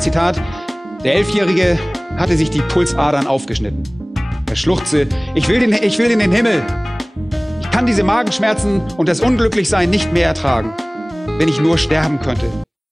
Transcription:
<<
  \new Staff \with { instrumentName = "Tenor saxophone" } { \time 4/4 \key bes \major \tempo 4 = 95 ees'8 f'16 f'8. ees'16 gis'8. a'8 f'8 a'8 | bes'4 r2. | c'16 c'16 c'16 c'16 ees'8 f'16 gis'16 f'4 r8 ees'8 | f'8 ees'8 c'4. r4 ees'8~ |
ees'8 f'16 f'8. ees'16 gis'16 gis'8. f'8. c'8 | }
  \new Staff \with { instrumentName = "Clean electric guitar" } { \time 4/4 \key bes \major r8 <f a ees' gis'>16 r4. <f a ees' gis'>16 r16 <f a ees' gis'>16 r4 | <f c' d' aes'>16 r2 r16 <f c' d' aes'>16 r8. <f c' d' aes'>16 r16 | r8 <f a ees' gis'>16 r4. <f a ees' gis'>16 r16 <f a ees' gis'>16 r4 | <f a ees' gis'>16 r2 r16 <f a ees' gis'>16 r4 <f a ees' gis'>16 |
r8 <f a ees' gis'>16 r4. <f a ees' gis'>16 r16 <f a ees' gis'>16 r4 | }
  \new Staff \with { instrumentName = "Reed electric piano" } { \time 4/4 \key bes \major << { r8 <gis a ees'>16 <a ees'>16 r16 <gis a ees'>16 r16 <gis a ees'>16 r16 <gis a ees'>16 <a ees'>16 r8 <gis a ees'>16 r16 <gis a ees'>16 | r8 <aes c' d'>16 <c' d'>16 r16 <aes c' d'>16 r16 <aes c' d'>16 r16 <aes c' d'>16 <c' d'>16 r8 <aes c' d'>16 r16 <aes c' d'>16 | r8 <gis a ees'>16 <a ees'>16 r16 <gis a ees'>16 r16 <gis a ees'>16 r16 <gis a ees'>16 <a ees'>16 r8 <gis a ees'>16 r16 <gis a ees'>16 | r8 <gis a ees'>16 <a ees'>16 r16 <gis a ees'>16 r16 <gis a ees'>16 r16 <gis a ees'>16 <a ees'>16 r8 <gis a ees'>16 r16 <gis a ees'>16 |
r8 <gis a ees'>16 <a ees'>16 r16 <gis a ees'>16 r16 <gis a ees'>16 r16 <gis a ees'>16 <a ees'>16 r8 <gis a ees'>16 r16 <gis a ees'>16 | } \\ { r4. f8 f8 r4 f8 | <bes, f>8 r4 <bes, f>8 <bes, f>8 r4 <bes, f>8 | f8 r4 f8 f8 r4 f8 | f8 r4 f8 f8 r4 f8 |
f8 r4 f8 f8 r4 f8 | } >> }
  \new Staff \with { instrumentName = "Fingered electric bass" } { \clef bass \time 4/4 \key bes \major f,,8 f,,16 r4 a,,16 r8 gis,,8 r16 f,,16 gis,,16 a,,16 | bes,,8 bes,,16 r4 d,16 c,16 r16 bes,,16 d,16 c,16 bes,,16 r16 aes,,16 | f,,8 f,,16 r4 a,,16 r8 gis,,8 r16 f,,16 ees,,16 e,,16 | f,,8 f,,16 r4 a,,16 r8 gis,,8 r16 f,,16 ees,,16 e,,16 |
f,,8 f,,16 r4 a,,16 r8 gis,,8 r16 f,,16 gis,,16 a,,16 | }
  \new DrumStaff \with { instrumentName = "Drums" } \drummode { \time 4/4 <hh bd>8 <hh bd>8 <hh sn>8 hho8 hh8 <hh bd>16 sn16 <hh sn>8 <hho bd sn>16 sn16 | hh8 hh8 <hh sn>8 <hh bd>8 hh8 <hh bd>16 <bd sn>16 <hh sn>8 <hho sn>16 sn16 | <hh bd>8 <hh bd>8 <hh sn>8 hho8 hh8 <hh bd>16 sn16 <hh sn>8 <hho bd sn>16 sn16 | hh8 hh8 <hh sn>8 <hho bd>8 hh8 hh16 <bd sn>16 <hh sn>8 <hho sn>16 sn16 |
<hh bd>8 <hh bd>8 <hh sn>8 hho8 hh8 <hh bd>16 sn16 <hh sn>8 <hho bd sn>16 sn16 | }
>>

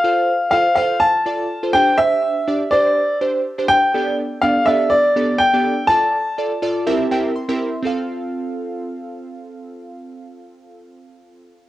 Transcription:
<<
  \new Staff \with { instrumentName = "Grand piano" } { \time 4/4 \key f \major \tempo 4 = 123 f''4 f''8 f''8 a''4. g''8 | e''4. d''4 r4 g''8~ | g''8 r8 f''8 e''8 d''4 g''4 | a''2. r4 |
r1 | r1 | }
  \new Staff \with { instrumentName = "Synth keys" } { \time 4/4 \key f \major << { r1 | r1 | r1 | r2 r8 g''8 c'''4 |
r1 | r1 | } \\ { <f' a' c''>8 r8 <f' a' c''>16 r16 <f' a' c''>8 r8 <f' a' d''>8 r16 <f' a' c''>16 <d' g' c''>8~ | <d' g' c''>8. r16 <d' g' d''>16 r16 <d' g' c''>8 r8 <d' g' c''>8 r16 <d' g' c''>8 r16 | <b d' g' a' d''>8 r8 <b d' g' a' d''>16 r16 <b d' g' a' d''>8 r8 <b d' g' a' d''>8 r16 <b d' g' a' d''>8 r16 | <f' a' d''>8 r8 <f' a' d''>16 r16 <f' a' d''>8 <c' e' g' bes' e''>8 <c' e' g' bes' e''>8 r16 <c' e' g' bes' e''>8 r16 |
<c' f' a' f''>1~ | <c' f' a' f''>1 | } >> }
>>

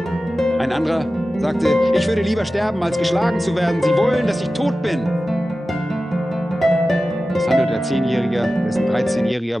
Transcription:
\new Staff \with { instrumentName = "Nylon-string guitar" } { \time 3/4 \key d \minor \tempo 4 = 96 << { bes'8 c''2 c''8 | d''4. c''8 bes'8. a'16 | c''8 d''2 r8 | f''4. e''8 d''8. c''16 |
e''4. d''8 c''8 d''8 | } \\ { \tuplet 3/2 { e,8 bes8 e8 bes8 g8 f8 g8 bes8 g8 } | \tuplet 3/2 { f,8 a8 c8 a8 f8 e8 f8 a8 f8 } | \tuplet 3/2 { d8 a8 f8 a8 f8 e8 f8 a8 f8 } | \tuplet 3/2 { d8 a8 f8 a8 f8 e8 f8 a8 f8 } |
\tuplet 3/2 { d8 bes8 g8 bes8 g8 f8 g8 bes8 g8 } | } >> }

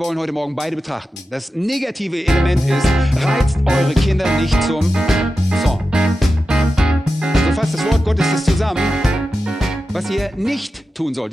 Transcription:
<<
  \new Staff \with { instrumentName = "Clean electric guitar" } { \time 4/4 \key des \major \tempo 4 = 107 r1 | <c' f' aes'>16 r8 <c' f' aes'>16 <c' f' aes'>16 r8 <c' f' aes'>16 r8 <c' f' aes'>16 r8. <bes ees' aes'>16 r16 | <bes ees' aes'>16 r8 <bes ees' aes'>16 <bes ees' aes'>16 r8 <bes ees' aes'>16 r8 <bes ees' aes'>16 r8. <bes ees' aes'>16 r16 | <des' ges' aes'>16 r8 <des' ges' aes'>16 <des' ges' aes'>16 r8 <des' ges' aes'>16 r8 <des' ges' aes'>16 r8. <des' ges' aes'>16 <des' ges' aes'>16 |
<des' ges' bes'>16 r8 <des' ges' bes'>16 <des' ges' bes'>16 r8 <des' ges' bes'>16 r8 <des' ges' bes'>16 r8. <des' ges' bes'>16 r16 | }
  \new Staff \with { instrumentName = "Fingered electric bass" } { \clef bass \time 4/4 \key des \major r1 | des,8 des8 des,8 des8 des,16 des,16 des8 des,8 ges,,8~ | ges,,8 ges,8 ges,,8 ges,8 ges,,16 ges,,16 ges,8 ees,8 des,8 | ees,8 ees8 ees,8 ees8 ees,16 ees,16 ees8 ees,8 ges,,8 |
aes,,8 aes,8 aes,,8 aes,8 aes,,16 aes,,16 aes,8 aes,,8 ges,,8 | }
  \new DrumStaff \with { instrumentName = "Drums" } \drummode { \time 4/4 hh4 hh4 hh4 hh4 | <hh bd>8 hho8 <hh bd sn>8 hho8 <hh bd>8 hho8 <hh bd sn>8 hho8 | <hh bd>8 hho8 <hh bd sn>8 hho8 <hh bd>8 hho8 <hh bd sn>8 hho8 | <hh bd>8 hho8 <hh bd sn>8 hho8 <hh bd>8 hho8 <hh bd sn>8 hho8 |
<hh bd>8 hho8 <hh bd sn>8 hho8 <hh bd>8 hho8 <hh bd sn>8 hho8 | }
>>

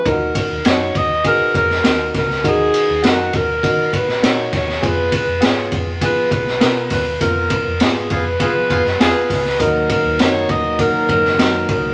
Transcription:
<<
  \new Staff \with { instrumentName = "Alto saxophone" } { \time 4/4 \key ees \minor \tempo 4 = 101 bes'8 bes'8 des''8 ees''8 bes'8 bes'4 bes'8 | aes'4 ges'8 bes'4 ces''8 des''8 des''8 | ces''8 ces''8 des''8 r8 ces''8 ces''4 ces''8 | bes'4 aes'8 ces''4. ces''8 ces''8 |
bes'8 bes'8 des''8 ees''8 bes'8 bes'4 bes'8 | }
  \new Staff \with { instrumentName = "Upright piano" } { \time 4/4 \key ees \minor <ees' f' ges' bes'>8. r16 <ees' ges' des''>8. r16 <ees' ges' aes'>8. r16 <ees' ges' bes'>8. r16 | <ees' ges' bes'>8. r16 <ees' ges' a' bes'>8. r16 <ees' ges' bes'>8. r16 <ees' ges' bes'>8. r16 | <ces' f' aes'>8. r16 <ces' f' aes'>8. r16 <ces' f' aes'>8. r16 <ces' f' bes'>8. r16 | <ces' f' bes'>8. r16 <ces' f' aes'>8. r16 <ces' f' aes'>8. r16 <ces' f' aes'>8. r16 |
<ees' ges' bes'>8. r16 <ees' ges' bes'>8. r16 <ees' ges' bes'>8. r16 <ees' ges' bes'>8. r16 | }
  \new Staff \with { instrumentName = "Upright piano" } { \clef bass \time 4/4 \key ees \minor ees4. r2 r8 | ees4. r2 r8 | r1 | r1 |
ees4. r2 r8 | }
  \new Staff \with { instrumentName = "Horn section" } { \time 4/4 \key ees \minor r1 | r1 | r1 | r4. <ces' f' aes'>16 r16 <ces' f' aes'>16 r16 <ces' f' aes'>16 r16 <ces' f' aes'>8. r16 |
r1 | }
  \new Staff \with { instrumentName = "Tonewheel organ" } { \clef bass \time 4/4 \key ees \minor r1 | r1 | r1 | r1 |
<ees ges bes ees'>1 | }
  \new Staff \with { instrumentName = "Fingered electric bass" } { \clef bass \time 4/4 \key ees \minor ees,8 r16 ees,16 ges,8 ees,8 r8 f,8 ees,8 des,8 | ees,8 r16 ees,16 ges,8 ees,8 ees8 bes,,8 bes,8 ees,8 | f,8 r16 f,16 aes,8 f,8 f8 ces,8 ces8 ees,8 | f,8 r16 f,16 r8 f,8 r16 f16 f,16 ges,16 f,16 r16 des,8 |
ees,8 r16 ees,16 ges,8 ees,8. r16 ges,16 ges,,16 ges,8 des,8 | }
  \new DrumStaff \with { instrumentName = "Drums" } \drummode { \time 4/4 <bd cymr>8 <bd cymr>8 <cymr sn>8 <bd cymr>8 <bd cymr>8 <bd cymr>16 sn16 <cymr sn>8 <bd cymr sn>16 sn16 | <bd cymr>8 cymr8 <cymr sn>8 <bd cymr>8 <bd cymr>8 <bd cymr>16 sn16 <cymr sn>8 <bd cymr sn>16 sn16 | <bd cymr>8 <bd cymr>8 <cymr sn>8 <bd cymr>8 <bd cymr>8 <bd cymr>16 sn16 <cymr sn>8 <hho bd cymr sn>8 | <hhp bd cymr>8 <bd cymr>8 <cymr sn>8 <bd cymr>8 <bd cymr>8 <bd cymr>16 sn16 <cymr sn>8 <hho bd cymr sn>16 sn16 |
<hhp bd cymr>8 <bd cymr>8 <cymr sn>8 <bd cymr>8 <bd cymr>8 <bd cymr>16 sn16 <cymr sn>8 <bd cymr>8 | }
>>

